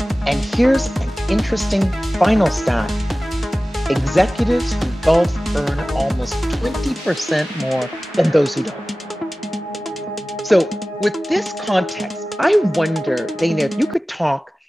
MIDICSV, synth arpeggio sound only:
0, 0, Header, 1, 2, 480
1, 0, Start_track
1, 0, Tempo, 428571
1, 114, Time_signature, 4, 2, 24, 8
1, 15611, End_track
2, 0, Start_track
2, 0, Title_t, "Synth arpeggio sound"
2, 0, Program_c, 0, 84
2, 240, Note_on_c, 0, 56, 79
2, 275, Note_off_c, 0, 56, 0
2, 354, Note_on_c, 0, 56, 79
2, 419, Note_off_c, 0, 56, 0
2, 594, Note_on_c, 0, 68, 87
2, 659, Note_off_c, 0, 68, 0
2, 719, Note_on_c, 0, 64, 104
2, 779, Note_off_c, 0, 64, 0
2, 959, Note_on_c, 0, 56, 77
2, 995, Note_off_c, 0, 56, 0
2, 1073, Note_on_c, 0, 56, 84
2, 1138, Note_off_c, 0, 56, 0
2, 1314, Note_on_c, 0, 68, 75
2, 1379, Note_off_c, 0, 68, 0
2, 1439, Note_on_c, 0, 64, 97
2, 1498, Note_off_c, 0, 64, 0
2, 1679, Note_on_c, 0, 56, 76
2, 1715, Note_off_c, 0, 56, 0
2, 1794, Note_on_c, 0, 56, 78
2, 1859, Note_off_c, 0, 56, 0
2, 2033, Note_on_c, 0, 68, 85
2, 2098, Note_off_c, 0, 68, 0
2, 2159, Note_on_c, 0, 64, 98
2, 2218, Note_off_c, 0, 64, 0
2, 2399, Note_on_c, 0, 56, 79
2, 2435, Note_off_c, 0, 56, 0
2, 2514, Note_on_c, 0, 56, 86
2, 2579, Note_off_c, 0, 56, 0
2, 2753, Note_on_c, 0, 68, 82
2, 2818, Note_off_c, 0, 68, 0
2, 2879, Note_on_c, 0, 64, 104
2, 2938, Note_off_c, 0, 64, 0
2, 3119, Note_on_c, 0, 56, 80
2, 3155, Note_off_c, 0, 56, 0
2, 3234, Note_on_c, 0, 56, 78
2, 3299, Note_off_c, 0, 56, 0
2, 3475, Note_on_c, 0, 68, 80
2, 3539, Note_off_c, 0, 68, 0
2, 3600, Note_on_c, 0, 64, 104
2, 3659, Note_off_c, 0, 64, 0
2, 3840, Note_on_c, 0, 56, 82
2, 3875, Note_off_c, 0, 56, 0
2, 3955, Note_on_c, 0, 56, 87
2, 4019, Note_off_c, 0, 56, 0
2, 4195, Note_on_c, 0, 68, 79
2, 4259, Note_off_c, 0, 68, 0
2, 4320, Note_on_c, 0, 64, 101
2, 4379, Note_off_c, 0, 64, 0
2, 4560, Note_on_c, 0, 56, 79
2, 4595, Note_off_c, 0, 56, 0
2, 4674, Note_on_c, 0, 56, 78
2, 4739, Note_off_c, 0, 56, 0
2, 4914, Note_on_c, 0, 68, 88
2, 4979, Note_off_c, 0, 68, 0
2, 5039, Note_on_c, 0, 64, 109
2, 5098, Note_off_c, 0, 64, 0
2, 5279, Note_on_c, 0, 56, 73
2, 5315, Note_off_c, 0, 56, 0
2, 5394, Note_on_c, 0, 56, 83
2, 5459, Note_off_c, 0, 56, 0
2, 5635, Note_on_c, 0, 68, 80
2, 5699, Note_off_c, 0, 68, 0
2, 5760, Note_on_c, 0, 64, 105
2, 5819, Note_off_c, 0, 64, 0
2, 5999, Note_on_c, 0, 56, 75
2, 6035, Note_off_c, 0, 56, 0
2, 6114, Note_on_c, 0, 56, 78
2, 6179, Note_off_c, 0, 56, 0
2, 6354, Note_on_c, 0, 68, 87
2, 6419, Note_off_c, 0, 68, 0
2, 6478, Note_on_c, 0, 64, 103
2, 6538, Note_off_c, 0, 64, 0
2, 6719, Note_on_c, 0, 56, 75
2, 6755, Note_off_c, 0, 56, 0
2, 6834, Note_on_c, 0, 56, 82
2, 6899, Note_off_c, 0, 56, 0
2, 7074, Note_on_c, 0, 68, 76
2, 7139, Note_off_c, 0, 68, 0
2, 7199, Note_on_c, 0, 64, 97
2, 7259, Note_off_c, 0, 64, 0
2, 7440, Note_on_c, 0, 56, 78
2, 7475, Note_off_c, 0, 56, 0
2, 7555, Note_on_c, 0, 56, 78
2, 7619, Note_off_c, 0, 56, 0
2, 7794, Note_on_c, 0, 56, 80
2, 7859, Note_off_c, 0, 56, 0
2, 8034, Note_on_c, 0, 68, 75
2, 8099, Note_off_c, 0, 68, 0
2, 8159, Note_on_c, 0, 64, 100
2, 8218, Note_off_c, 0, 64, 0
2, 8398, Note_on_c, 0, 56, 74
2, 8434, Note_off_c, 0, 56, 0
2, 8514, Note_on_c, 0, 56, 77
2, 8579, Note_off_c, 0, 56, 0
2, 8754, Note_on_c, 0, 68, 82
2, 8819, Note_off_c, 0, 68, 0
2, 8879, Note_on_c, 0, 64, 99
2, 8939, Note_off_c, 0, 64, 0
2, 9119, Note_on_c, 0, 56, 72
2, 9155, Note_off_c, 0, 56, 0
2, 9234, Note_on_c, 0, 56, 80
2, 9299, Note_off_c, 0, 56, 0
2, 9475, Note_on_c, 0, 68, 76
2, 9539, Note_off_c, 0, 68, 0
2, 9600, Note_on_c, 0, 64, 100
2, 9659, Note_off_c, 0, 64, 0
2, 9840, Note_on_c, 0, 56, 72
2, 9875, Note_off_c, 0, 56, 0
2, 9955, Note_on_c, 0, 56, 74
2, 10019, Note_off_c, 0, 56, 0
2, 10195, Note_on_c, 0, 68, 84
2, 10259, Note_off_c, 0, 68, 0
2, 10319, Note_on_c, 0, 64, 99
2, 10379, Note_off_c, 0, 64, 0
2, 10560, Note_on_c, 0, 56, 74
2, 10595, Note_off_c, 0, 56, 0
2, 10674, Note_on_c, 0, 56, 80
2, 10739, Note_off_c, 0, 56, 0
2, 10915, Note_on_c, 0, 68, 74
2, 10979, Note_off_c, 0, 68, 0
2, 11040, Note_on_c, 0, 64, 98
2, 11099, Note_off_c, 0, 64, 0
2, 11280, Note_on_c, 0, 56, 74
2, 11315, Note_off_c, 0, 56, 0
2, 11395, Note_on_c, 0, 56, 76
2, 11459, Note_off_c, 0, 56, 0
2, 11635, Note_on_c, 0, 68, 81
2, 11699, Note_off_c, 0, 68, 0
2, 11760, Note_on_c, 0, 64, 98
2, 11819, Note_off_c, 0, 64, 0
2, 12000, Note_on_c, 0, 56, 74
2, 12035, Note_off_c, 0, 56, 0
2, 12115, Note_on_c, 0, 56, 85
2, 12179, Note_off_c, 0, 56, 0
2, 12355, Note_on_c, 0, 68, 77
2, 12419, Note_off_c, 0, 68, 0
2, 12480, Note_on_c, 0, 64, 101
2, 12539, Note_off_c, 0, 64, 0
2, 12719, Note_on_c, 0, 56, 76
2, 12755, Note_off_c, 0, 56, 0
2, 12834, Note_on_c, 0, 56, 75
2, 12899, Note_off_c, 0, 56, 0
2, 13074, Note_on_c, 0, 68, 78
2, 13139, Note_off_c, 0, 68, 0
2, 13199, Note_on_c, 0, 64, 99
2, 13258, Note_off_c, 0, 64, 0
2, 13438, Note_on_c, 0, 56, 79
2, 13475, Note_off_c, 0, 56, 0
2, 13553, Note_on_c, 0, 56, 80
2, 13618, Note_off_c, 0, 56, 0
2, 13793, Note_on_c, 0, 68, 77
2, 13858, Note_off_c, 0, 68, 0
2, 13918, Note_on_c, 0, 64, 100
2, 13978, Note_off_c, 0, 64, 0
2, 14159, Note_on_c, 0, 56, 77
2, 14195, Note_off_c, 0, 56, 0
2, 14274, Note_on_c, 0, 56, 77
2, 14339, Note_off_c, 0, 56, 0
2, 14514, Note_on_c, 0, 68, 82
2, 14579, Note_off_c, 0, 68, 0
2, 14640, Note_on_c, 0, 64, 100
2, 14699, Note_off_c, 0, 64, 0
2, 14879, Note_on_c, 0, 63, 73
2, 14939, Note_off_c, 0, 63, 0
2, 14994, Note_on_c, 0, 56, 78
2, 15091, Note_off_c, 0, 56, 0
2, 15119, Note_on_c, 0, 56, 76
2, 15179, Note_off_c, 0, 56, 0
2, 15234, Note_on_c, 0, 57, 76
2, 15273, Note_off_c, 0, 57, 0
2, 15360, Note_on_c, 0, 56, 78
2, 15419, Note_off_c, 0, 56, 0
2, 15611, End_track
0, 0, End_of_file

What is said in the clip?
And here's an interesting final stat executives who golf earn almost 20% more than those who don't. So, with this context, I wonder, Dana, if you could talk